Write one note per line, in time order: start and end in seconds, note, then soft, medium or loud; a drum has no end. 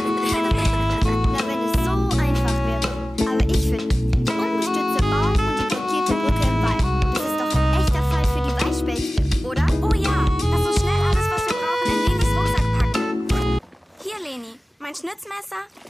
0.00 0.96 A3 medium
0.00 0.97 B3 medium
0.00 0.97 E4 medium
0.00 0.35 F#4 medium
0.00 1.75 G#4 medium
0.00 1.76 C#5 soft
0.29 muted fingered electric bass stroke soft
0.29 closed hi-hat medium
0.33 1.03 E4 medium
0.51 0.93 G#1 medium
0.51 kick medium
0.65 kick medium
0.65 closed hi-hat medium
0.90 cross-stick soft
1.02 1.32 A1 medium
1.02 1.30 A3 medium
1.02 1.30 B3 medium
1.02 1.31 E4 medium
1.02 1.43 F#4 medium
1.02 1.31 A4 medium
1.02 kick medium
1.02 closed hi-hat medium
1.24 kick medium
1.38 1.76 E4 medium
1.38 cross-stick medium
1.38 closed hi-hat medium
1.74 2.04 B1 medium
1.74 2.91 A3 medium
1.74 2.92 C#4 medium
1.74 2.92 E4 medium
1.74 1.93 E4 medium
1.74 2.93 F#4 medium
1.74 kick medium
1.74 closed hi-hat medium
2.11 3.15 B1 medium
2.11 3.16 C#4 medium
2.11 closed hi-hat medium
2.35 cross-stick soft
2.48 closed hi-hat medium
2.82 cross-stick medium
2.82 closed hi-hat medium
3.18 3.46 A3 medium
3.18 3.47 C#4 medium
3.18 3.47 E4 medium
3.18 3.48 A4 medium
3.18 muted fingered electric bass stroke soft
3.18 closed hi-hat medium
3.40 3.71 C#2 medium
3.40 kick medium
3.54 kick medium
3.54 closed hi-hat medium
3.79 cross-stick soft
3.90 4.09 B1 medium
3.90 kick medium
3.90 closed hi-hat medium
4.13 4.25 B2 medium
4.13 kick medium
4.27 4.55 A3 medium
4.27 4.55 C#4 medium
4.27 4.55 E4 medium
4.27 4.67 E4 medium
4.27 4.56 G#4 medium
4.27 cross-stick medium
4.27 closed hi-hat medium
4.62 5.00 F#4 medium
4.62 closed hi-hat medium
4.99 5.48 G#1 medium
4.99 5.27 G#3 medium
4.99 5.27 C4 medium
4.99 5.27 D#4 soft
4.99 5.28 F#4 medium
4.99 5.34 G#4 medium
4.99 kick loud
4.99 closed hi-hat medium
5.22 cross-stick soft
5.35 5.65 A4 medium
5.35 kick medium
5.35 closed hi-hat medium
5.59 muted fingered electric bass stroke soft
5.59 cross-stick soft
5.70 5.76 F4 medium
5.70 cross-stick medium
5.70 closed hi-hat medium
5.75 6.12 F#4 medium
6.06 6.36 G#3 medium
6.06 6.36 C4 medium
6.06 6.36 D#4 medium
6.06 muted fingered electric bass stroke soft
6.06 closed hi-hat medium
6.10 6.85 E4 loud
6.10 6.37 G#4 medium
6.29 6.71 A1 medium
6.29 kick medium
6.42 kick medium
6.42 closed hi-hat medium
6.67 cross-stick soft
6.79 7.10 C2 medium
6.79 7.20 F#4 medium
6.79 kick medium
6.79 closed hi-hat medium
7.02 kick medium
7.15 7.54 D#4 medium
7.15 cross-stick medium
7.15 closed hi-hat medium
7.50 7.83 C2 medium
7.50 closed hi-hat medium
7.55 7.92 D#4 medium
7.87 8.93 C#2 medium
7.87 8.98 B3 medium
7.87 kick loud
7.87 closed hi-hat medium
8.11 cross-stick soft
8.24 kick medium
8.24 closed hi-hat medium
8.48 cross-stick soft
8.59 8.89 B3 medium
8.59 8.89 D#4 medium
8.59 8.89 E4 medium
8.59 cross-stick medium
8.59 closed hi-hat medium
8.63 8.90 F#4 medium
8.96 muted fingered electric bass stroke soft
8.96 open hi-hat soft
9.18 9.30 C#2 medium
9.18 kick medium
9.31 kick medium
9.31 closed hi-hat medium
9.56 9.67 D#2 medium
9.56 cross-stick soft
9.68 9.88 C#2 medium
9.68 9.97 B3 medium
9.68 9.97 D#4 medium
9.68 9.98 E4 medium
9.68 9.98 G#4 medium
9.68 kick medium
9.68 closed hi-hat medium
9.91 10.03 D#2 medium
9.91 kick medium
10.04 10.36 C#2 medium
10.04 10.44 F#4 medium
10.04 cross-stick medium
10.04 closed hi-hat medium
10.27 kick medium
10.39 10.60 E1 medium
10.39 11.14 G#4 medium
10.39 closed hi-hat medium
10.76 11.26 F#1 medium
10.76 kick loud
10.76 closed hi-hat medium
11.13 11.52 A4 medium
11.13 kick medium
11.13 closed hi-hat medium
11.37 muted fingered electric bass stroke soft
11.37 cross-stick soft
11.48 12.17 B4 loud
11.48 cross-stick medium
11.48 closed hi-hat medium
11.85 12.13 A3 medium
11.85 12.14 B3 soft
11.85 12.14 E4 medium
11.85 12.14 G#4 medium
11.85 muted fingered electric bass stroke soft
11.85 open hi-hat soft
12.07 12.49 G#1 medium
12.07 kick medium
12.19 12.24 A#4 medium
12.19 kick medium
12.19 closed hi-hat medium
12.23 12.94 B4 medium
12.45 cross-stick soft
12.58 12.88 A1 medium
12.58 kick medium
12.58 closed hi-hat medium
12.80 kick medium
12.94 13.22 A3 medium
12.94 13.22 C#4 medium
12.94 13.23 E4 medium
12.94 13.23 F#4 medium
12.94 13.10 A4 medium
12.94 cross-stick medium
12.94 closed hi-hat medium
13.29 13.59 B1 medium
13.29 13.59 A3 medium
13.29 13.59 C#4 medium
13.29 13.39 D#4 soft
13.29 13.59 G#4 medium
13.29 kick medium
13.29 closed hi-hat medium
13.33 13.59 F#4 medium
13.39 13.59 E4 medium